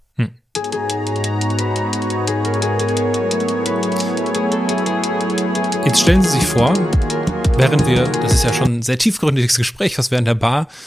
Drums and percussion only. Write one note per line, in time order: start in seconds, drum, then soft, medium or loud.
0.55 closed hi-hat medium
0.64 closed hi-hat soft
0.72 closed hi-hat medium
0.90 closed hi-hat medium
1.07 closed hi-hat medium
1.16 closed hi-hat soft
1.24 closed hi-hat medium
1.41 closed hi-hat medium
1.50 closed hi-hat soft
1.59 closed hi-hat medium
1.76 closed hi-hat medium
1.93 closed hi-hat medium
2.02 closed hi-hat soft
2.10 closed hi-hat medium
2.27 closed hi-hat medium
2.45 closed hi-hat medium
2.54 closed hi-hat soft
2.62 closed hi-hat medium
2.79 closed hi-hat medium
2.89 closed hi-hat soft
2.97 closed hi-hat medium
3.14 closed hi-hat medium
3.31 closed hi-hat medium
3.40 closed hi-hat soft
3.48 closed hi-hat medium
3.66 closed hi-hat medium
3.83 closed hi-hat medium
3.92 closed hi-hat soft
4.00 closed hi-hat medium
4.17 closed hi-hat medium
4.26 closed hi-hat soft
4.35 closed hi-hat medium
4.52 closed hi-hat medium
4.69 closed hi-hat medium
4.78 closed hi-hat soft
4.86 closed hi-hat medium
5.04 closed hi-hat medium
5.21 closed hi-hat medium
5.30 closed hi-hat soft
5.38 closed hi-hat medium
5.55 closed hi-hat medium
5.64 closed hi-hat soft
5.72 closed hi-hat medium
5.89 closed hi-hat medium
6.07 kick loud
6.07 closed hi-hat medium
6.16 closed hi-hat soft
6.24 closed hi-hat medium
6.41 closed hi-hat medium
6.41 high conga medium
6.58 closed hi-hat medium
6.58 high conga medium
6.67 closed hi-hat soft
6.75 closed hi-hat medium
6.93 kick loud
6.93 closed hi-hat medium
7.02 closed hi-hat soft
7.10 closed hi-hat medium
7.27 closed hi-hat medium
7.27 high conga medium
7.44 kick loud
7.44 closed hi-hat medium
7.54 closed hi-hat soft
7.62 closed hi-hat medium
7.79 closed hi-hat medium
7.79 high conga medium
7.96 closed hi-hat medium
7.96 high conga medium
8.05 closed hi-hat soft
8.14 closed hi-hat medium
8.31 kick loud
8.31 closed hi-hat medium
8.40 closed hi-hat soft
8.48 closed hi-hat medium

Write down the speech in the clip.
Hm. Jetzt stellen Sie sich vor, während wir, das ist ja schon ein sehr tiefgründiges Gespräch, was wir an der Bar